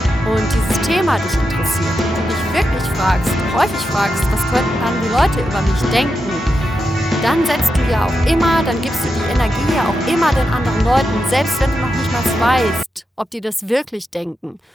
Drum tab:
HH |x-xxx-xxx-xxx-x-|x-x-x-xxx-xxx-xx|x-xxx-xxx-xxx---|x-x-x-xxx-xxx-xx|
SD |----o-------o---|----o-------o---|---oo-------o-o-|----o-------o---|
FT |----------------|----------------|---------------o|----------------|
BD |o--o----o-------|o--o------o-----|o--o----o-------|o--o------o-----|

HH |x-xxx-xxx-xxx-x-|
SD |----o-------o---|
FT |----------------|
BD |o--o----o-------|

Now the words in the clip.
und dieses Thema dich interessiert und du dich wirklich fragst, häufig fragst, was könnten dann die Leute über mich denken, dann setzt du ja auch immer, dann gibst du die Energie ja auch immer den anderen Leuten, selbst wenn du noch nicht mal weißt, ob die das wirklich denken.